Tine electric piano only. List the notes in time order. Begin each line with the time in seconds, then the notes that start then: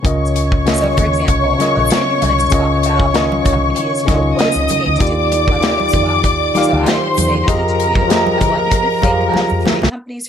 0.03 C#3 C#4 F4 A#4 D#5
0.65 C#3 C#4 F4 A#4 D#5
1.58 C#3 C#4 F4 A#4 D#5
2.51 C#3 C#4 F4 A#4 D#5
3.13 D#3 C#4 F4 A#4 D#5
4.05 C#3 C#4 D#4 A#4 D#5
4.14 F4
4.98 D#3 D#4 F4 G4 D5
5.61 D#3 D#4 F4 G4 D5
6.55 D#3 D#4 F4 G4 F5
7.46 F3 F4 G4 G#4 A#4 D#5
8.08 F3 F4 G4 G#4 A#4 D#5
9.02 F3 F4 G4 G#4 A#4 F5